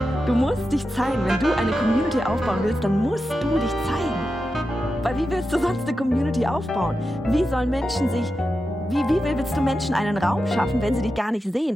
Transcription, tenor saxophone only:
0.00 0.17 C4 medium
0.15 0.43 D4 medium
1.01 1.27 C4 medium
1.29 1.35 F4 medium
1.44 1.69 D#4 loud
1.72 2.11 D4 medium
2.13 2.39 C4 medium
2.41 2.68 B3 medium
3.30 3.58 D4 medium
3.57 4.00 G4 loud
3.99 4.54 F4 medium
4.55 4.61 D#4 medium
4.69 5.09 D4 medium

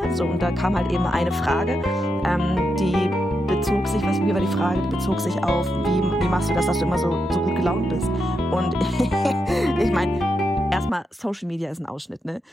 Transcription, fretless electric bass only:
0.04 0.36 E2 loud
0.41 0.72 B1 medium
0.77 1.09 B1 medium
1.13 1.45 E2 medium
1.49 1.81 E2 medium
1.86 2.17 G2 loud
2.22 2.54 D2 medium
2.58 2.90 D2 medium
2.95 3.26 G2 medium
3.31 3.63 D2 medium
3.67 3.99 C2 loud
4.03 4.35 G2 medium
4.39 4.71 G2 medium
4.75 5.07 C2 medium
5.12 5.44 G#2 medium
5.48 5.80 C#2 loud
5.85 6.17 G#1 medium
6.21 6.53 G#1 medium
6.57 6.89 C#2 medium
6.94 7.26 D#2 medium
7.30 7.62 E2 loud
7.66 7.98 B1 medium
8.03 8.35 B1 medium
8.39 8.71 E2 medium
8.75 9.07 B1 medium
9.11 9.44 G2 loud
9.48 9.80 D2 medium
9.84 10.16 D2 loud
10.21 10.53 G2 medium
10.57 10.89 D2 medium

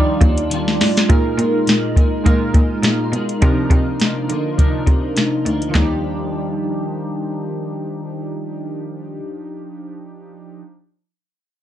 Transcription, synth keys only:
0.00 1.11 G3 medium
0.00 1.09 D#4 medium
0.00 1.10 F4 medium
0.00 1.11 D5 medium
1.08 2.15 G#3 medium
1.08 2.15 D#4 medium
1.08 2.16 F4 medium
1.08 2.16 A#4 medium
2.24 3.31 G#3 medium
2.24 3.31 D#4 medium
2.24 3.32 F4 medium
2.24 3.32 A#4 medium
3.41 4.48 F3 medium
3.41 4.48 D4 medium
3.41 4.49 D#4 medium
3.41 4.49 A#4 medium
4.57 5.64 F3 medium
4.57 5.65 D4 medium
4.57 5.65 D#4 medium
4.57 5.65 A#4 medium
5.71 8.92 F3 medium
5.71 8.96 D4 medium
5.77 8.99 D#4 medium
5.77 9.02 G4 medium

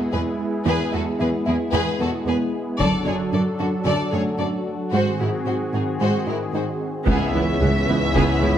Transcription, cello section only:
0.13 0.21 E2 soft
0.67 0.75 E2 medium
0.94 1.02 E2 soft
1.21 1.29 E2 medium
1.47 1.55 E2 soft
1.74 1.82 E2 medium
2.01 2.09 E2 soft
2.27 2.35 E2 soft
2.80 2.88 F#2 medium
3.07 3.15 F#2 soft
3.34 3.42 F#2 soft
3.60 3.68 F#2 soft
3.87 3.95 F#2 medium
4.13 4.21 F#2 soft
4.40 4.48 F#2 soft
4.93 5.01 G#2 soft
5.21 5.29 G#2 soft
5.47 5.55 G#2 soft
5.74 5.82 G#2 soft
6.01 6.09 G#2 soft
6.27 6.35 G#2 soft
6.54 6.62 G#2 soft
7.08 7.16 C#2 medium
7.34 7.42 C#2 soft
7.62 7.70 C#2 soft
7.88 7.96 C#2 soft
8.16 8.24 C#2 medium
8.42 8.50 C#2 soft

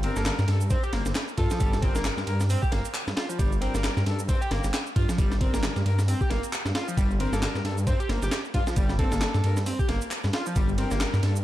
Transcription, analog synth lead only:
0.04 0.15 C4 loud
0.16 0.21 A#3 loud
0.70 0.82 C4 loud
0.83 0.92 G4 loud
0.93 1.03 A#3 medium
1.37 1.48 F4 medium
1.51 1.59 F3 medium
1.60 1.72 G3 medium
1.82 1.94 C4 loud
1.95 2.00 A#3 loud
2.50 2.61 C4 loud
2.62 2.71 G4 loud
2.72 2.82 A#3 medium
3.16 3.27 F4 medium
3.29 3.38 F3 medium
3.39 3.51 G3 medium
3.61 3.73 C4 loud
3.74 3.79 A#3 loud
4.29 4.40 C4 loud
4.41 4.50 G4 loud
4.51 4.61 A#3 medium
4.96 5.06 F4 medium
5.09 5.17 F3 medium
5.18 5.31 G3 medium
5.41 5.52 C4 loud
5.54 5.58 A#3 loud
6.08 6.20 C4 loud
6.21 6.30 G4 loud
6.30 6.40 A#3 medium
6.75 6.85 F4 medium
6.88 6.97 F3 medium
6.97 7.10 G3 medium
7.20 7.31 C4 loud
7.33 7.37 A#3 loud
7.87 7.99 C4 loud
8.00 8.08 G4 loud
8.09 8.20 A#3 medium
8.54 8.64 F4 medium
8.67 8.76 F3 medium
8.77 8.89 G3 medium
8.99 9.11 C4 loud
9.12 9.16 A#3 loud
9.66 9.78 C4 loud
9.79 9.88 G4 loud
9.89 9.99 A#3 medium
10.34 10.44 F4 medium
10.47 10.55 F3 medium
10.56 10.68 G3 medium
10.78 10.90 C4 loud
10.91 10.96 A#3 loud

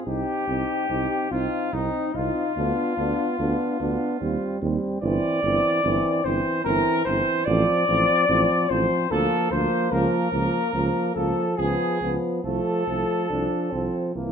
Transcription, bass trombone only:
0.06 0.22 C2 soft
0.48 0.64 C2 soft
0.90 1.06 C2 soft
1.31 1.47 C2 soft
1.73 1.89 C2 soft
2.14 2.30 C2 soft
2.56 2.72 D2 medium
2.97 3.13 D2 soft
3.39 3.55 D2 medium
3.80 3.96 D2 medium
4.21 4.37 D#2 soft
4.62 4.78 D#2 medium
5.02 5.18 G1 medium
5.43 5.59 G1 medium
5.84 6.00 G1 medium
6.24 6.40 G1 medium
6.64 6.80 G1 medium
7.06 7.22 G1 medium
7.47 7.63 A1 medium
7.88 8.04 A1 medium
8.28 8.44 A1 medium
8.70 8.86 A1 medium
9.11 9.27 D2 medium
9.51 9.67 D2 medium
9.91 10.07 C#2 medium
10.32 10.48 C#2 medium
10.73 10.89 C#2 medium
11.16 11.32 C#2 medium
11.58 11.74 C#2 medium
12.01 12.17 C#2 soft
12.44 12.60 C2 medium
12.87 13.03 C2 soft
13.30 13.46 C2 soft
13.72 13.88 C2 soft
14.15 14.31 C2 soft

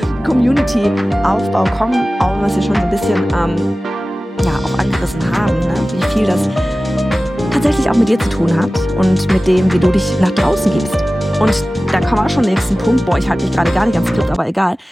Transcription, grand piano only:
0.56 0.85 D5 medium
0.83 0.90 D#5 medium
1.10 1.95 F5 loud
1.92 2.77 G5 loud
2.74 3.03 F5 loud
3.01 4.07 A#4 medium
4.38 5.43 A#4 loud
5.47 5.98 C5 loud
6.01 6.58 D5 loud
6.56 6.95 D#5 loud
6.97 7.10 D#5 loud
7.10 7.39 C5 loud
7.38 7.64 G#4 medium
7.65 8.17 G4 medium
8.74 9.87 A#4 loud
9.83 10.40 C5 loud
10.38 10.89 D5 loud
10.92 11.32 D5 loud
11.33 11.48 D5 loud
11.47 11.98 A#4 loud
12.01 12.53 F4 medium
12.76 12.84 C5 medium
12.83 13.68 A#4 medium
13.65 14.18 C5 medium
14.19 14.25 C5 loud

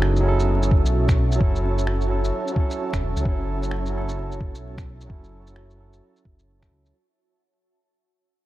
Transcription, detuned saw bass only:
0.00 0.84 F#1 loud
0.85 1.39 B1 medium
2.93 3.14 E1 medium
3.16 3.24 C#2 medium
3.25 4.53 F#1 loud
4.54 5.08 B1 loud
5.10 6.01 F#1 medium
6.25 6.70 F#1 medium
6.71 6.93 C#2 medium

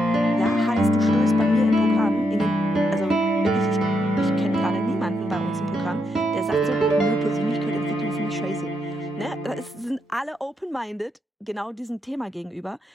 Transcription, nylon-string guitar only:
0.00 0.73 A#2 soft
0.00 0.32 F3 soft
0.00 0.19 F4 soft
0.14 0.64 D4 soft
0.46 0.77 F4 soft
0.76 3.40 G2 soft
1.08 1.60 E3 soft
1.40 1.93 D4 soft
1.72 2.81 E4 soft
2.40 2.95 E3 soft
2.75 3.31 D4 soft
3.10 3.45 E4 soft
3.46 6.48 A2 soft
3.81 4.39 E3 soft
4.17 4.76 C#4 soft
4.54 5.82 E4 soft
5.32 5.98 E3 soft
5.74 6.37 C#4 soft
6.15 6.53 E4 soft
6.52 9.57 D3 soft
6.62 9.68 A3 soft
6.71 9.77 F4 soft
6.81 6.90 A4 soft
6.90 7.00 D5 soft
7.00 10.06 F5 soft

